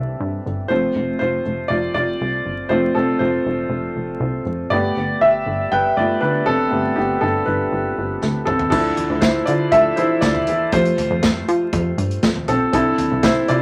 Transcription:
0.00 0.16 C2 medium
0.00 0.66 E3 soft
0.00 0.67 C4 soft
0.00 0.67 D4 medium
0.00 0.72 G4 medium
0.00 0.41 D5 medium
0.00 0.72 E5 medium
0.20 0.41 G2 medium
0.46 0.66 G1 medium
0.68 0.91 F1 medium
0.68 1.41 F3 soft
0.68 1.42 A3 soft
0.68 1.42 C4 medium
0.68 1.17 F4 medium
0.68 1.16 C5 medium
0.95 1.16 F1 medium
1.19 1.41 F1 medium
1.19 1.68 F4 medium
1.19 1.66 C5 medium
1.46 1.66 F1 medium
1.68 1.91 F1 medium
1.68 1.94 F4 medium
1.68 1.93 D5 medium
1.94 2.16 F1 medium
1.94 2.67 F4 medium
1.94 2.66 D5 medium
2.21 2.42 C2 medium
2.46 2.66 G1 medium
2.69 2.90 F1 loud
2.69 4.67 F3 soft
2.69 4.67 A3 soft
2.69 2.95 C4 medium
2.69 2.94 F4 medium
2.69 2.93 C5 medium
2.95 3.16 F1 medium
2.95 3.20 C4 medium
2.95 3.21 A4 medium
3.19 3.41 F1 medium
3.19 4.42 F4 medium
3.19 4.41 C5 medium
3.46 3.66 F1 loud
3.69 3.91 F1 medium
3.96 4.16 F1 medium
4.20 4.41 C2 medium
4.45 4.66 F1 medium
4.70 4.91 G1 loud
4.70 5.95 G3 soft
4.70 5.96 A3 soft
4.70 5.96 B3 medium
4.70 5.18 G4 medium
4.70 5.17 D5 medium
4.96 5.17 G1 loud
5.21 5.42 G1 medium
5.21 5.69 G4 medium
5.21 5.68 E5 medium
5.46 5.67 G1 medium
5.72 5.92 G1 medium
5.72 5.95 B4 medium
5.72 5.95 G5 medium
5.96 6.17 G1 medium
5.96 6.19 G3 soft
5.96 6.20 A3 soft
5.96 6.20 B3 soft
5.96 6.20 F4 medium
5.96 6.20 D5 medium
6.21 6.43 D2 medium
6.21 6.45 D4 medium
6.21 6.47 B4 medium
6.46 6.68 F1 medium
6.46 6.93 C4 medium
6.46 6.98 A4 medium
6.70 6.92 G1 loud
6.70 7.42 G3 soft
6.70 7.43 A3 soft
6.70 6.96 B3 medium
6.96 7.18 G1 medium
6.96 7.20 B3 medium
6.96 7.22 G4 medium
7.21 7.43 G1 medium
7.21 7.45 D4 medium
7.21 7.45 A4 medium
7.46 7.68 G1 medium
7.46 8.43 D4 soft
7.46 8.43 B4 medium
7.72 7.93 G1 loud
7.98 8.18 G1 medium
8.22 8.43 D2 medium
8.22 snare soft
8.45 8.68 C2 medium
8.45 8.71 C4 medium
8.45 8.69 A4 medium
8.45 mid tom medium
8.59 floor tom medium
8.70 8.93 D2 loud
8.70 9.05 F3 soft
8.70 9.19 D4 medium
8.70 9.05 E4 medium
8.70 9.18 A4 medium
8.70 kick medium
8.70 crash medium
8.97 closed hi-hat medium
8.97 floor tom medium
9.10 9.20 D2 loud
9.21 9.43 D2 loud
9.21 9.45 E4 medium
9.21 9.47 C5 medium
9.21 kick loud
9.21 snare loud
9.21 closed hi-hat medium
9.46 9.68 D3 medium
9.46 9.71 F4 medium
9.46 9.72 D5 medium
9.46 closed hi-hat medium
9.72 9.93 D2 medium
9.72 9.95 F3 soft
9.72 9.95 D4 soft
9.72 9.95 E4 soft
9.72 9.96 A4 medium
9.72 9.98 E5 medium
9.72 kick medium
9.72 closed hi-hat medium
9.96 10.18 E2 medium
9.96 10.21 E4 medium
9.96 10.23 C5 medium
9.96 closed hi-hat medium
10.21 10.43 D2 medium
10.21 10.69 F4 medium
10.21 10.73 D5 medium
10.21 kick medium
10.21 snare medium
10.21 closed hi-hat medium
10.35 floor tom medium
10.47 10.69 E2 medium
10.47 closed hi-hat medium
10.72 10.93 F2 loud
10.72 12.69 G3 soft
10.72 12.69 A3 soft
10.72 12.70 F4 medium
10.72 12.53 C5 medium
10.72 kick medium
10.72 closed hi-hat medium
10.85 closed hi-hat soft
10.98 closed hi-hat medium
10.98 floor tom medium
11.10 11.21 F2 medium
11.22 11.43 F2 medium
11.22 kick loud
11.22 snare loud
11.22 closed hi-hat medium
11.48 11.69 F3 loud
11.48 closed hi-hat medium
11.73 11.94 F2 loud
11.73 kick medium
11.73 closed hi-hat medium
11.98 12.18 G2 medium
11.98 closed hi-hat medium
12.11 closed hi-hat soft
12.23 12.44 F2 loud
12.23 kick medium
12.23 snare medium
12.23 closed hi-hat medium
12.36 floor tom medium
12.48 12.69 B1 medium
12.48 12.71 C4 medium
12.48 12.72 A4 medium
12.48 closed hi-hat medium
12.73 12.94 C2 loud
12.73 13.20 C4 medium
12.73 13.06 D4 soft
12.73 13.07 E4 medium
12.73 13.25 A4 medium
12.73 kick medium
12.73 closed hi-hat medium
12.98 closed hi-hat medium
12.98 floor tom medium
13.12 13.21 C2 medium
13.23 13.44 C2 loud
13.23 13.47 E4 medium
13.23 13.49 C5 medium
13.23 kick loud
13.23 snare loud
13.23 closed hi-hat medium
13.48 13.62 C3 loud
13.48 13.62 F4 medium
13.48 13.62 D5 medium
13.48 closed hi-hat medium

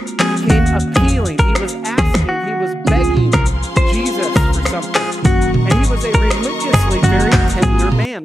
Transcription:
0.00 0.15 G#3 medium
0.00 0.16 A#3 medium
0.00 0.17 C4 medium
0.00 0.15 F4 medium
0.00 0.17 F#4 medium
0.07 shaker soft
0.19 0.49 F3 medium
0.19 0.49 G#3 medium
0.19 0.48 A#3 soft
0.19 0.50 C4 medium
0.19 0.47 F#4 medium
0.19 0.34 G#4 medium
0.19 finger snap medium
0.19 cross-stick loud
0.19 clap loud
0.19 open hi-hat medium
0.37 shaker medium
0.47 0.83 D#2 loud
0.47 2.82 D#3 medium
0.47 2.83 A#3 medium
0.47 2.83 C#4 medium
0.47 2.83 F#4 medium
0.47 0.75 F#4 loud
0.47 kick loud
0.47 shaker medium
0.52 2.85 F5 medium
0.66 shaker medium
0.80 shaker soft
0.95 1.27 F2 medium
0.95 1.07 G#4 medium
0.95 finger snap medium
0.95 kick loud
0.95 cross-stick loud
0.95 shaker medium
1.08 shaker medium
1.25 shaker medium
1.38 1.53 A#4 medium
1.38 kick loud
1.38 shaker medium
1.55 finger snap medium
1.55 cross-stick loud
1.55 shaker medium
1.68 shaker medium
1.85 shaker medium
1.98 2.10 D#2 loud
1.98 2.12 G#4 medium
1.98 finger snap medium
1.98 kick loud
1.98 cross-stick loud
1.98 shaker medium
2.14 2.24 D#2 loud
2.14 finger snap medium
2.14 cross-stick loud
2.14 shaker medium
2.29 2.72 F#4 medium
2.85 3.21 C#2 loud
2.85 5.20 F3 medium
2.85 5.21 G#3 medium
2.85 5.21 C4 medium
2.85 5.20 C#4 medium
2.85 5.23 G#4 medium
2.85 3.13 G#4 loud
2.85 5.22 C5 medium
2.85 5.22 F5 medium
2.85 5.22 C6 medium
2.85 kick loud
2.85 shaker loud
2.90 2.96 D#4 medium
2.96 5.25 F4 medium
3.04 shaker medium
3.17 mid tom loud
3.32 3.65 C2 medium
3.32 3.45 A#4 medium
3.32 finger snap loud
3.32 kick loud
3.32 cross-stick loud
3.32 shaker medium
3.46 shaker medium
3.63 shaker medium
3.76 3.91 C5 medium
3.76 kick loud
3.76 shaker medium
3.93 shaker medium
4.06 shaker medium
4.23 shaker medium
4.36 4.69 C#2 loud
4.36 4.50 A#4 medium
4.36 finger snap medium
4.36 kick loud
4.36 cross-stick loud
4.36 shaker medium
4.53 shaker medium
4.65 finger snap medium
4.65 cross-stick medium
4.65 shaker medium
4.82 shaker soft
4.95 5.09 G#4 medium
4.95 finger snap medium
4.95 cross-stick loud
4.95 clap loud
4.95 open hi-hat medium
5.12 shaker medium
5.22 5.59 F#1 loud
5.22 6.98 D#3 medium
5.22 6.99 F#3 medium
5.22 7.00 A#3 medium
5.22 7.00 C#4 medium
5.22 5.50 F#4 loud
5.22 7.60 A#4 medium
5.22 7.60 D#5 medium
5.22 8.05 A#5 medium
5.22 7.60 C#6 loud
5.22 kick loud
5.22 shaker loud
5.27 7.01 F#4 medium
5.41 shaker medium
5.54 mid tom loud
5.70 6.03 G#1 medium
5.70 5.83 G#4 medium
5.70 finger snap medium
5.70 kick loud
5.70 cross-stick loud
5.70 shaker medium
5.84 shaker medium
6.01 shaker medium
6.14 6.28 A#4 medium
6.14 kick loud
6.14 shaker medium
6.30 finger snap medium
6.30 cross-stick loud
6.30 shaker medium
6.43 shaker medium
6.60 shaker medium
6.73 6.95 F#1 loud
6.73 6.88 G#4 medium
6.73 finger snap medium
6.73 cross-stick loud
6.73 shaker medium
6.91 shaker medium
7.02 7.25 F#1 loud
7.02 7.62 D#3 medium
7.02 7.62 F#3 soft
7.02 7.10 G#3 soft
7.02 7.63 C#4 soft
7.02 7.47 F#4 medium
7.02 7.63 F#4 medium
7.02 shaker medium
7.09 7.61 A#3 medium
7.20 shaker soft
7.33 7.55 F1 medium
7.33 finger snap medium
7.33 kick medium
7.33 cross-stick loud
7.33 clap loud
7.33 open hi-hat medium
7.50 shaker medium
7.60 7.96 G#1 loud
7.60 8.05 G#3 medium
7.60 8.05 A#3 medium
7.60 8.05 C4 medium
7.60 8.05 F4 medium
7.60 7.88 G#4 loud
7.60 8.05 A#4 medium
7.60 8.05 F5 medium
7.60 8.05 C6 medium
7.60 kick loud
7.60 shaker loud
7.65 8.05 F#4 medium
7.79 shaker medium
7.92 mid tom loud

